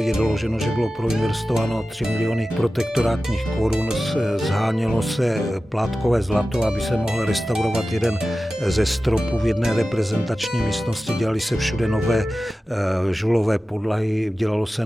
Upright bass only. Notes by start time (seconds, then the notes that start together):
0.12 D2
1.07 A1
2.02 F2
2.98 C2
3.93 G2
4.88 D2
5.84 C2
6.32 C2
6.78 D2
7.27 E2
7.74 F2
8.69 C2
9.64 G2
10.59 D2
11.55 C2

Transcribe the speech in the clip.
Je doloženo, že bylo proinvestováno 3 miliony protektorátních korun, zhánělo se plátkové zlato, aby se mohl restaurovat jeden ze stropů v jedné reprezentační místnosti, dělali se všude nové eh, žulové podlahy, dělalo se